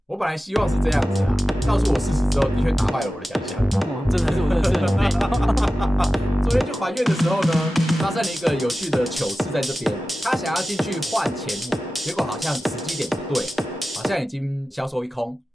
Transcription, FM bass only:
0.56 G1
0.92 G1
1.02 G2
1.26 G1
1.62 A#1
1.95 G1
2.42 G1
2.78 G1
3.58 G1
3.71 G2
4.05 G1
4.28 G1
4.64 G1
4.75 G2
4.98 G1
5.34 A#1
5.68 G1
6.14 G1
6.50 G1

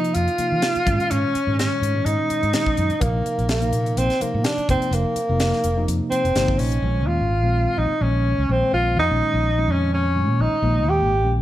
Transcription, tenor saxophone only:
Already playing: D#4
0.14 F4
1.11 C#4
1.59 C#4
2.05 D#4
3.01 A#3
3.50 A#3
3.98 C4
4.22 A#3
4.45 D4
4.70 C4
4.94 A#3
6.10 C4
6.58 C#4
7.07 F4
7.78 D#4
8.03 C#4
8.52 C4
8.74 F4
8.99 D#4
9.71 C#4
9.94 C#4
10.41 D#4
10.89 G4

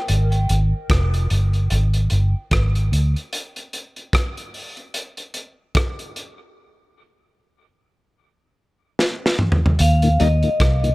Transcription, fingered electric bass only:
0.09 G#1
0.50 G#1
0.90 F1
1.31 G1
1.72 G#1
2.12 G1
2.52 G#1
2.92 D2
9.80 D#2
10.21 D#2
10.60 C2

